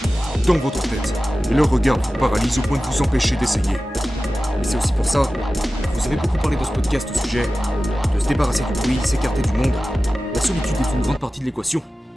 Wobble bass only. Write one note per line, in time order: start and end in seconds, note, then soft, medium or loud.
0.04 0.43 G#1 loud
0.44 0.53 G#1 loud
0.75 0.93 G#1 loud
0.95 1.03 G#1 medium
1.04 1.43 G#1 loud
1.44 1.83 G#1 medium
1.84 1.93 F#1 loud
1.95 2.33 G#1 loud
2.35 2.53 G#1 loud
2.55 2.63 G#1 loud
2.64 3.03 G#1 loud
3.04 3.23 F#1 loud
3.24 3.63 G#1 loud
3.64 3.73 G#1 loud
3.95 4.13 G#1 loud
4.15 4.23 G#1 medium
4.24 4.63 G#1 loud
4.64 5.03 G#1 medium
5.04 5.13 F#1 loud
5.15 5.53 G#1 loud
5.55 6.13 D#1 loud
6.15 6.43 D#2 loud
6.44 6.83 G#1 loud
6.84 6.93 G#1 loud
7.15 7.33 G#1 loud
7.35 7.43 G#1 medium
7.44 7.83 G#1 loud
7.84 8.23 G#1 medium
8.24 8.33 F#1 medium
8.35 8.73 G#1 loud
8.75 8.93 G#1 loud
8.95 9.03 G#1 loud
9.04 9.43 G#1 loud
9.64 10.03 G#1 loud
10.04 10.13 G#1 loud
10.35 10.53 G#1 loud
10.55 10.63 G#1 loud
10.64 11.03 G#1 loud
11.04 11.17 G#1 medium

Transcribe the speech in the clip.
Dans votre tête. Et leur regard vous paralyse au point de vous empêcher d'essayer. Et c'est aussi pour ça que vous avez beaucoup parlé dans ce podcast au sujet de se débarrasser du bruit, s'écarter du monde. La solitude est une grande partie de l'équation.